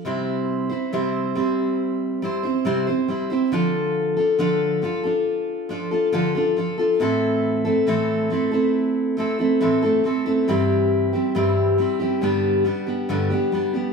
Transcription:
X:1
M:4/4
L:1/16
Q:1/4=69
K:C
V:1 name="Steel-string acoustic guitar"
[C,G,CEc]3 [CEc] [C,G,CEc]2 [G,CEc]4 [G,CEc] [CEc] [C,G,CEc] [CEc] [G,CEc] [CEc] | [D,F,DFA]3 [DFA] [D,F,DFA]2 [F,DFA] [DFA]3 [F,DFA] [DFA] [D,F,DFA] [DFA] [F,DFA] [DFA] | [A,,E,A,CEA]3 [A,CEA] [A,,E,A,CEA]2 [A,CEA] [A,CEA]3 [A,CEA] [A,CEA] [A,,E,A,CEA] [A,CEA] [A,CEA] [A,CEA] | [G,,E,G,CEG]3 [G,CEG] [G,,E,G,CEG]2 [G,CEG] [G,CEG] [G,,D,G,B,DG]2 [G,B,DG] [G,B,DG] [G,,D,G,B,DG] [G,B,DG] [G,B,DG] [G,B,DG] |]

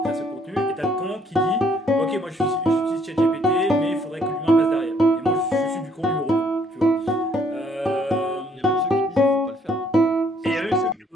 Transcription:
X:1
M:7/8
L:1/8
Q:1/4=115
K:Glyd
V:1 name="Nylon-string guitar"
D2 G F2 F G | C2 F E2 E F | D2 F E2 E F | C2 F E2 E F |
D2 G F2 F G | C2 F E2 E F |]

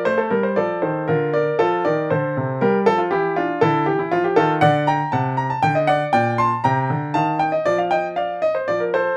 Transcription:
X:1
M:3/4
L:1/16
Q:1/4=118
K:Eblyd
V:1 name="Grand piano"
c A B c [Ad]2 [Ac]2 [FB]2 [Bd]2 | [FA]2 [Bd]2 [Ac]4 [GB]2 A F | [=EG]2 [DF]2 [EA]2 G E F G [FA]2 | [d^f]2 [gb]2 [fa]2 b a g e [df]2 |
[dg]2 [ac']2 [gb]4 [fa]2 g e | d f [eg]2 [df]2 e c d B [Ac]2 |]
V:2 name="Grand piano" clef=bass
A,2 G,2 F,2 E,2 D,4 | F,2 E,2 D,2 C,2 G,2 F,2 | =E,4 D,2 E,2 F,2 _E,2 | D,4 C,4 D,4 |
B,,4 C,2 D,2 E,4 | F,8 F,4 |]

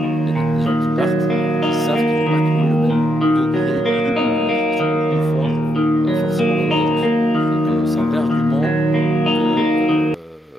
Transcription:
X:1
M:4/4
L:1/8
Q:1/4=94
K:Ebm
V:1 name="Clean electric guitar" clef=bass
[E,,E,B,E] B,, E, G, B, E B, E, | E,, B,, E, G, B, E B, E, | E,, B,, E, G, B, E B, E, | E,, B,, E, G, B, E B, E, |]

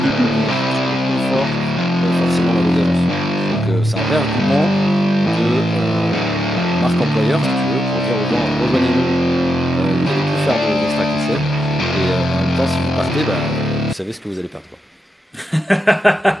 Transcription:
X:1
M:4/4
L:1/8
Q:1/4=69
K:Dm
V:1 name="Distorted electric guitar" clef=bass
[D,,A,,D,] [C,G,C]2 [D,,A,,D,] [F,,C,F,]3 [G,,D,G,] | [D,,A,,] [D,,A,,D,] [G,,D,G,]2 [A,,E,A,]2 [D,,A,,D,] [F,,C,F,] | [D,,A,,D,] [C,G,C]2 [D,,A,,D,] [F,,C,F,]3 [G,,D,G,] | [D,A,D]2 [D,,A,,D,] [F,,C,F,]3 [D,,A,,D,]2 |]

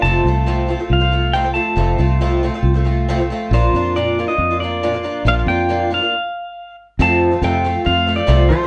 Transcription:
X:1
M:4/4
L:1/16
Q:1/4=138
K:F
V:1 name="Pedal steel guitar"
a8 f4 g2 a2- | a6 z8 z2 | c4 d3 _e3 d6 | f2 g4 f8 z2 |
a4 g4 f3 d3 c2 |]
V:2 name="Twelve-string acoustic guitar"
[F,,C,F,A,CF]2 [F,A,CF]2 [F,,C,F,A,CF]2 [F,A,CF] [F,A,CF]2 [F,A,CF] [F,A,CF]2 [F,,C,F,A,CF] [F,A,CF] [F,A,CF]2 | [F,,C,F,A,CF]2 [F,A,CF]2 [F,,C,F,A,CF]2 [F,A,CF] [F,A,CF]2 [F,A,CF] [F,A,CF]2 [F,,C,F,A,CF] [F,A,CF] [F,A,CF]2 | [B,,F,B,DF]2 [F,B,DF]2 [B,,F,B,DF]2 [F,B,DF] [B,DF]2 [B,DF] [F,B,DF]2 [B,,F,B,DF] [B,DF] [F,B,DF]2 | [B,,F,B,DF]2 [F,B,DF]2 [B,,F,B,DF]2 [F,B,DF] [B,DF] z8 |
[F,,C,F,A,CF]3 [F,A,CF] [F,,C,F,A,CF]2 [F,A,CF]2 [F,A,CF]2 [F,A,CF] [F,A,CF] [F,,C,F,A,CF]2 [F,A,CF] F |]
V:3 name="Fingered electric bass" clef=bass
F,,,2 C,,6 C,,8 | F,,,2 C,,6 C,,8 | B,,,2 F,,6 F,,8 | B,,,2 F,,6 z8 |
F,,4 F,,4 F,,4 C,,2 F,2 |]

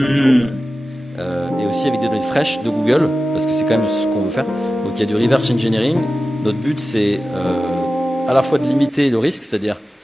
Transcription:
X:1
M:4/4
L:1/16
Q:"Swing 16ths" 1/4=81
K:Cdor
V:1 name="Tine electric piano"
[C,B,Ed]8 [F,CDEGA]8 | [D,CE^FAB]4 [_A,E_GB_c_d]4 [=G,=F=AB=c]4 [=B,,^C,^D=E]4 | [C,B,DE]8 [F,CDEGA]8 |]
V:2 name="French horn"
z6 C8 D2 | E6- E B,6- B, z2 | z6 C8 D2 |]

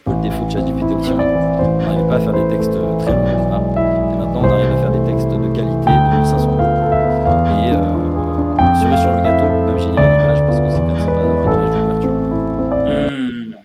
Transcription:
X:1
M:2/4
L:1/8
Q:1/4=83
K:Am
V:1 name="Grand piano"
z3 d | c B c2 | d2 e z | c4 |
g2 f e | f4 | g f e z | d3 B |
A2 z d |]
V:2 name="Grand piano"
(3A,,, E, C (3E C E, | (3A,,, E, A, (3E A, E, | (3B,,, E, ^G, (3E G, E, | (3C,, E, A, (3E A, E, |
(3D,, A, B, (3F A B, | (3E,, ^G, D (3F ^G D | (3F,, A, C (3E A C | (3D,, A, [B,F] (3E,, ^G, [B,E] |
(3A,,, A, C (3E C A, |]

